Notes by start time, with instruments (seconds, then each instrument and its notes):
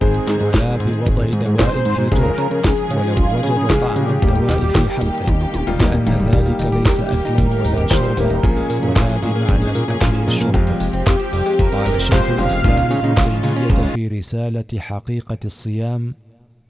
Already playing: string section D#3 G#3 C4 G#4
0.01 analog synth bass G#1, grand piano G#2 C4 D#4 G#4 C5, analog polysynth G#4, kick, closed hi-hat
0.14 closed hi-hat
0.27 analog synth bass G#2, snare, closed hi-hat
0.41 analog synth bass G#2, closed hi-hat
0.54 analog synth bass G#1, kick, snare, closed hi-hat
0.67 closed hi-hat
0.80 analog synth bass G#2, closed hi-hat
0.93 closed hi-hat
1.06 analog synth bass G#1, kick, closed hi-hat
1.20 closed hi-hat
1.33 analog synth bass G#2, closed hi-hat
1.46 analog synth bass G#2, closed hi-hat
1.59 analog synth bass G#1, grand piano G#2 C4 D#4 G#4 C5, analog polysynth C5, kick, snare, closed hi-hat
1.72 closed hi-hat
1.85 analog synth bass G#2, closed hi-hat
1.99 analog synth bass G#2, closed hi-hat
2.12 analog synth bass C#2, grand piano C#3 G#3 C#4 F4 G#4, string section F3 G#3 C#4 G#4, analog polysynth A#4, kick, closed hi-hat
2.25 closed hi-hat
2.38 analog synth bass C#3, closed hi-hat
2.51 analog synth bass C#3, closed hi-hat
2.64 analog synth bass C#2, analog polysynth G#4, kick, snare, closed hi-hat
2.77 closed hi-hat
2.91 analog synth bass C#3, closed hi-hat
3.04 analog polysynth F4, closed hi-hat
3.17 analog synth bass C#2, kick, closed hi-hat
3.30 closed hi-hat
3.43 analog synth bass C#3, analog polysynth G#4, closed hi-hat
3.57 analog synth bass C#3, closed hi-hat
3.70 analog synth bass C#2, grand piano C#3 G#3 C#4 F4 G#4, kick, snare, closed hi-hat
3.83 closed hi-hat
3.96 analog synth bass C#3, grand piano G#3 C#4 F4 G#4, analog polysynth G4, closed hi-hat
4.09 analog synth bass C#3, closed hi-hat
4.22 analog synth bass D#2, string section D#3 G3 A#3 G4, grand piano G3 A#3 D#4 G4, kick, closed hi-hat
4.35 closed hi-hat
4.49 analog synth bass D#1, snare, closed hi-hat
4.62 analog synth bass D#1, closed hi-hat
4.75 analog synth bass D#2, kick, snare, closed hi-hat
4.88 closed hi-hat
5.01 analog synth bass D#1, closed hi-hat
5.15 closed hi-hat
5.28 analog synth bass D#2, kick, closed hi-hat, high tom
5.41 closed hi-hat, high tom
5.54 analog synth bass D#1, closed hi-hat, high tom
5.67 analog synth bass D#1, grand piano G3 A#3 D#4 F4, closed hi-hat, mid tom
5.80 analog synth bass D#2, grand piano G3 A#3 D#4 G4, kick, snare, closed hi-hat, mid tom
5.93 closed hi-hat, mid tom
6.06 analog synth bass D#1, grand piano G3 A#3 D#4 G4, closed hi-hat, mid tom
6.20 analog synth bass D#1, closed hi-hat, mid tom
6.33 analog synth bass D#2, string section D#3 G3 A#3 G4, clean electric guitar G3, grand piano G3 A#3 D#4 G4, kick, closed hi-hat, cabasa
6.46 clean electric guitar A#3, closed hi-hat
6.59 analog synth bass D#1, clean electric guitar D#4, open hi-hat, cabasa
6.72 analog synth bass D#1, clean electric guitar G4, closed hi-hat, cabasa
6.85 analog synth bass D#2, analog polysynth G4, clean electric guitar A#4, kick, snare, closed hi-hat, cabasa
6.99 clean electric guitar G3, closed hi-hat
7.12 analog synth bass D#1, clean electric guitar A#3, open hi-hat, cabasa
7.25 clean electric guitar D#4, closed hi-hat, cabasa
7.38 analog synth bass D#2, clean electric guitar G3, analog polysynth A#4, kick, closed hi-hat, cabasa
7.51 clean electric guitar A#3, closed hi-hat
7.64 analog synth bass D#1, clean electric guitar D#4, open hi-hat, cabasa
7.78 analog synth bass D#1, clean electric guitar G4, closed hi-hat, cabasa
7.91 analog synth bass D#2, grand piano G3 A#3 D#4 G4, clean electric guitar A#4, analog polysynth C5, kick, snare, closed hi-hat, cabasa
8.04 clean electric guitar G3, closed hi-hat, cabasa
8.17 analog synth bass D#1, grand piano G3 A#3 D#4 G4, clean electric guitar A#3, analog polysynth A#4, open hi-hat, cabasa
8.30 analog synth bass D#1, clean electric guitar D#4, closed hi-hat, cabasa
8.43 analog synth bass A#1, grand piano A#2 A#3 C#4 F4 G#4, string section F3 C#4 G#4, clean electric guitar F3, kick, closed hi-hat, cabasa
8.57 clean electric guitar G#3, closed hi-hat
8.70 analog synth bass A#2, clean electric guitar A#3, open hi-hat, cabasa
8.83 analog synth bass A#2, clean electric guitar C#4, closed hi-hat, cabasa
8.96 analog synth bass A#1, clean electric guitar F4, kick, snare, closed hi-hat, cabasa
9.09 clean electric guitar F3, closed hi-hat
9.22 analog synth bass A#2, clean electric guitar G#3, open hi-hat, cabasa
9.35 clean electric guitar A#3, closed hi-hat, cabasa
9.49 analog synth bass A#1, clean electric guitar F3, kick, closed hi-hat, cabasa
9.62 clean electric guitar G#3, closed hi-hat
9.75 analog synth bass A#2, clean electric guitar A#3, open hi-hat, cabasa
9.88 analog synth bass A#2, clean electric guitar C#4, closed hi-hat, cabasa
10.01 analog synth bass A#1, grand piano A#2 A#3 C#4 F4 G#4, clean electric guitar F4, kick, snare, closed hi-hat, cabasa
10.15 clean electric guitar F3, closed hi-hat, cabasa
10.28 analog synth bass A#2, clean electric guitar G#3, open hi-hat, cabasa
10.41 analog synth bass A#2, clean electric guitar A#3, closed hi-hat, cabasa
10.54 analog synth bass F2, clean electric guitar F3, grand piano G#3 C4 F4 G4, string section C4 G4, kick, closed hi-hat, cabasa
10.67 clean electric guitar G3, closed hi-hat
10.80 analog synth bass F1, clean electric guitar G#3, open hi-hat, cabasa
10.93 analog synth bass F1, clean electric guitar C4, closed hi-hat, cabasa
11.06 analog synth bass F2, clean electric guitar F4, analog polysynth G4, kick, snare, closed hi-hat, cabasa
11.20 clean electric guitar F3, closed hi-hat
11.33 analog synth bass F1, clean electric guitar G3, open hi-hat, cabasa
11.46 clean electric guitar G#3, closed hi-hat, cabasa
11.59 analog synth bass F2, clean electric guitar F3, analog polysynth A#4, kick, closed hi-hat, cabasa
11.72 clean electric guitar G3, closed hi-hat
11.85 analog synth bass F1, clean electric guitar G#3, open hi-hat, cabasa
11.99 analog synth bass F1, clean electric guitar C4, closed hi-hat, cabasa
12.12 analog synth bass F2, grand piano G#3 C4 F4 G4, clean electric guitar F4, analog polysynth C5, kick, snare, closed hi-hat, cabasa
12.25 clean electric guitar F3, closed hi-hat, cabasa
12.38 analog synth bass F1, grand piano C#3 G#3 C4 F4 G4, clean electric guitar G3, analog polysynth F5, open hi-hat, cabasa
12.51 analog synth bass F1, clean electric guitar G#3, closed hi-hat, cabasa
12.64 analog synth bass C#2, grand piano C#3 G#3 C#4 D#4 F4, string section D#3 C#4 F4, clean electric guitar F3, kick, closed hi-hat, cabasa
12.78 clean electric guitar G#3, closed hi-hat
12.91 analog synth bass C#3, clean electric guitar C#4, open hi-hat, cabasa
13.04 analog synth bass C#3, clean electric guitar D#4, closed hi-hat, cabasa
13.17 analog synth bass C#2, clean electric guitar F4, kick, snare, closed hi-hat, cabasa
13.30 clean electric guitar F3, closed hi-hat
13.43 analog synth bass C#3, clean electric guitar G#3, open hi-hat, cabasa
13.56 clean electric guitar C#4, closed hi-hat, cabasa
13.70 analog synth bass C#2, clean electric guitar F3, kick, closed hi-hat, cabasa
13.83 clean electric guitar G#3, closed hi-hat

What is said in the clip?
ولا بوضع دواء في جرح ولو وجد طعم الدواء في حلقه لأن ذلك ليس أكلا ولا شربا ولا بمعنى الأكل والشرب. قال شيخ الإسلام ابن تيمية في رسالة حقيقة الصيام